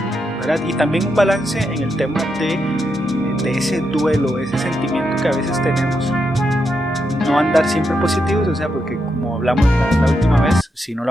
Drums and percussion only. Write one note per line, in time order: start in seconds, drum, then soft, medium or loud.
0.12 shaker soft
0.42 shaker medium
0.56 shaker medium
0.71 shaker soft
1.01 shaker medium
1.16 shaker soft
1.31 shaker soft
1.60 mid tom medium
1.60 shaker medium
1.76 shaker soft
1.90 shaker soft
2.19 shaker medium
2.35 shaker medium
2.50 shaker soft
2.79 shaker medium
2.94 shaker medium
3.08 shaker soft
3.39 shaker medium
3.53 shaker soft
3.68 shaker soft
3.98 shaker medium
4.13 mid tom medium
4.13 shaker soft
4.27 shaker soft
4.57 shaker medium
4.72 shaker medium
4.88 shaker soft
5.18 shaker medium
5.32 shaker medium
5.47 shaker soft
5.77 shaker medium
5.91 shaker medium
6.06 shaker soft
6.35 mid tom medium
6.35 shaker medium
6.51 shaker medium
6.66 shaker soft
6.95 shaker medium
7.10 shaker medium
7.25 shaker soft
7.56 shaker medium
7.70 shaker medium
7.84 shaker soft
8.13 shaker medium
8.28 shaker medium
9.62 kick loud
9.62 crash medium
9.62 shaker soft
9.91 closed hi-hat medium
9.91 high conga loud
9.91 low conga loud
9.91 shaker medium
10.07 high bongo medium
10.07 shaker medium
10.22 shaker soft
10.37 mid tom medium
10.51 closed hi-hat loud
10.51 high bongo medium
10.51 shaker medium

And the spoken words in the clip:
¿verdad? Y también un balance en el tema de, de ese duelo, ese sentimiento que a veces tenemos no andar siempre positivos, o sea, porque como hablamos la, última vez, si no lo